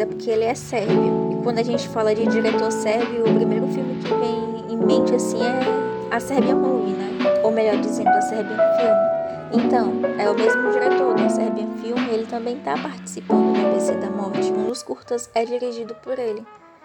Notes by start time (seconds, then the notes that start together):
Already playing: E3 G3 F#4
0.10 D2, brush sweep
0.86 E3 F#3 A3, snare, hi-hat pedal
0.91 C#4
0.96 A4
1.69 A1, brush sweep
1.73 C#5
2.19 A3 C#4
2.27 B4
2.47 snare, hi-hat pedal
2.53 A4
2.99 snare
3.25 F#1 E3 F#3 A3, brush sweep, snare
3.29 C#4
4.05 snare, hi-hat pedal
4.11 A4
4.57 muted upright bass stroke
4.80 B1 F#3 A3, brush sweep
4.86 C4 C5
4.91 D#4
5.40 B4
5.61 snare, hi-hat pedal
5.66 A4
6.37 E2 G3 B3
6.41 D4, brush sweep, snare
6.48 F#4
7.20 snare, hi-hat pedal
7.25 D5
7.45 F#2
7.71 D2 B3 C#4 E4, snare
7.97 B1, brush sweep
8.06 F#5
8.58 E5
8.78 snare, hi-hat pedal
8.85 E5
9.03 D2
9.30 D#2
9.53 G#1 A#3 B3
9.58 D4, brush sweep, snare
9.64 F#4
10.03 C#5
10.26 A#4
10.37 snare, hi-hat pedal
10.47 B4
10.65 G#4
10.85 F#4
10.90 snare
11.08 E4
11.14 C#2 A3, brush sweep, snare
11.18 B3 E5
11.25 F4
11.96 G2, snare, hi-hat pedal
12.74 F#2, brush sweep, snare
13.29 A3 C#4 E4 F#4
13.54 snare, hi-hat pedal
13.62 D5
13.88 C#5
14.34 C#2 E4 F#4, brush sweep, snare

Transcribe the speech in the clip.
é porque ele é sérvio. E quando a gente fala de diretor sérvio, o primeiro filme que vem em mente assim é a Serbian Movie, né? Ou melhor dizendo, a Serbian Film. Então, é o mesmo diretor da Serbian Film, ele também está participando do ABC da Morte. Um dos curtas é dirigido por ele.